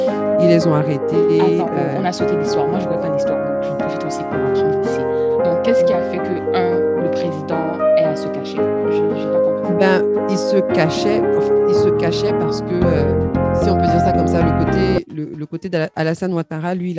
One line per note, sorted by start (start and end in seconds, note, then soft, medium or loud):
0.07 2.16 G#2 soft
0.07 2.16 D#3 medium
0.07 0.28 G#3 medium
0.07 0.28 C4 medium
0.07 0.28 D#4 medium
0.07 0.28 G#4 medium
0.07 0.63 D#5 loud
0.33 0.54 G#3 medium
0.33 0.54 C4 soft
0.33 0.54 D#4 soft
0.33 0.55 G#4 medium
0.60 1.01 G#3 medium
0.60 1.01 C4 soft
0.60 1.01 D#4 medium
0.60 1.02 G4 medium
0.60 1.03 C5 medium
1.02 1.14 A#4 medium
1.12 1.54 G#3 medium
1.12 1.54 C4 medium
1.12 1.54 D#4 medium
1.12 1.54 G#4 medium
1.12 1.90 G#4 medium
1.66 2.07 G#3 medium
1.66 2.07 C4 soft
1.66 2.07 D#4 medium
1.66 2.08 G#4 medium
2.19 4.28 C#2 soft
2.19 4.28 G#2 soft
2.19 2.40 G#3 medium
2.19 2.40 C#4 medium
2.19 2.40 D#4 medium
2.19 2.40 F4 medium
2.19 2.76 G#4 medium
2.46 2.67 G#3 soft
2.46 2.67 C#4 soft
2.46 2.67 D#4 soft
2.46 2.67 G4 medium
2.72 3.13 G#3 medium
2.72 3.14 C#4 soft
2.72 3.14 D#4 medium
2.72 3.14 F4 medium
2.72 3.00 C5 medium
3.01 4.02 C#5 medium
3.25 3.67 G#3 medium
3.25 3.67 C#4 soft
3.25 3.67 D#4 medium
3.25 3.67 F4 medium
3.79 4.20 G#3 medium
3.79 4.20 C#4 medium
3.79 4.20 D#4 medium
3.79 4.20 F4 medium
3.79 4.04 G#5 medium
4.06 4.30 F5 medium
4.31 6.14 F2 soft
4.31 6.14 C3 soft
4.31 4.52 G#3 medium
4.31 4.52 C4 medium
4.31 4.52 F4 medium
4.31 4.53 G4 medium
4.31 4.82 G4 medium
4.58 4.79 G#3 medium
4.58 4.79 C4 soft
4.58 4.79 F4 soft
4.58 4.79 G4 medium
4.84 5.26 G#3 medium
4.84 5.26 C4 medium
4.84 5.26 F4 medium
4.84 5.26 G4 medium
4.84 5.40 A#4 medium
5.39 5.79 G#3 medium
5.39 5.79 C4 medium
5.39 5.80 F4 medium
5.39 5.80 G#4 medium
5.39 5.65 C5 loud
5.65 6.15 C5 medium
5.92 6.18 G#3 medium
5.92 6.16 C4 medium
5.92 6.18 F4 medium
5.92 6.17 G4 medium
6.17 8.26 G2 soft
6.17 6.60 G3 medium
6.17 6.60 C4 medium
6.17 6.60 D#4 medium
6.17 6.61 G4 medium
6.46 7.01 A#4 medium
6.70 6.91 G3 medium
6.70 6.91 C4 soft
6.70 6.91 D#4 soft
6.70 6.92 G4 medium
6.96 7.38 G3 medium
6.96 7.38 C4 medium
6.96 7.38 D#4 soft
6.96 7.38 G4 medium
6.96 7.55 C5 medium
7.51 7.92 G3 medium
7.51 7.92 C4 medium
7.51 7.92 D#4 medium
7.51 7.92 A#4 medium
7.51 7.79 D#5 loud
7.79 8.28 D#5 medium
8.04 8.45 G3 medium
8.04 8.45 C4 medium
8.04 8.45 D#4 medium
8.04 8.45 G4 medium
8.57 10.66 G#2 soft
8.57 10.65 D#3 soft
8.57 8.77 G#3 medium
8.57 8.77 C4 medium
8.57 8.78 D#4 medium
8.57 8.78 G#4 medium
8.57 9.13 G#4 medium
8.83 9.04 G#3 medium
8.83 9.04 C4 medium
8.83 9.04 D#4 medium
8.83 9.04 A#4 medium
9.10 9.51 G#3 medium
9.10 9.51 C4 medium
9.10 9.51 D#4 medium
9.10 9.51 G#4 medium
9.10 9.66 C5 loud
9.63 10.04 G#3 medium
9.63 10.04 C4 medium
9.63 10.04 D#4 medium
9.63 10.05 G#4 medium
9.63 10.20 G#4 loud
10.16 10.57 G#3 medium
10.16 10.57 C4 medium
10.16 10.57 D#4 medium
10.16 10.57 G#4 medium
10.16 10.70 C5 medium
10.69 11.72 C#2 medium
10.69 11.72 G#2 soft
10.69 10.90 G#3 medium
10.69 10.90 C#4 medium
10.69 10.90 D#4 medium
10.69 10.90 F4 medium
10.69 11.25 F4 medium
10.96 11.17 G#3 medium
10.96 11.17 C#4 soft
10.96 11.17 D#4 soft
10.96 11.17 F4 medium
11.22 11.63 G#3 medium
11.22 11.63 C#4 medium
11.22 11.63 D#4 medium
11.22 11.64 G4 medium
11.22 11.50 G#4 medium
11.50 12.52 G#4 medium
11.75 12.78 D#2 medium
11.75 12.78 A#2 medium
11.75 12.16 G#3 medium
11.75 12.16 A#3 medium
11.75 12.17 D#4 medium
11.75 12.17 G#4 medium
12.28 12.69 G#3 medium
12.28 12.69 A#3 medium
12.28 12.69 D#4 medium
12.28 12.70 G#4 medium
12.81 13.25 F1 medium
12.81 13.57 C3 soft
12.81 13.22 G#3 medium
12.81 13.22 C4 medium
12.81 13.23 F4 medium
12.81 13.23 G4 medium
12.81 12.95 C5 medium
12.97 13.33 A#4 medium
13.34 13.56 F1 medium
13.34 13.75 G#3 medium
13.34 13.75 C4 medium
13.34 13.76 F4 medium
13.34 13.76 G#4 medium
13.34 13.64 C5 medium
13.62 13.83 F2 medium
13.62 14.68 F5 loud
13.87 14.09 F1 medium
13.87 14.28 G#3 medium
13.87 14.29 C4 medium
13.87 14.29 F4 medium
13.87 14.29 G4 medium
14.14 14.36 F2 medium
14.40 14.63 F1 loud
14.40 14.67 G#3 medium
14.40 14.65 C4 medium
14.40 14.67 F4 medium
14.40 14.68 G#4 medium
14.66 14.98 C2 medium
14.66 14.98 G2 medium
14.66 14.98 A#3 medium
14.66 14.98 C4 medium
14.66 14.98 D#4 medium
14.66 14.98 G4 medium
14.95 14.98 C5 medium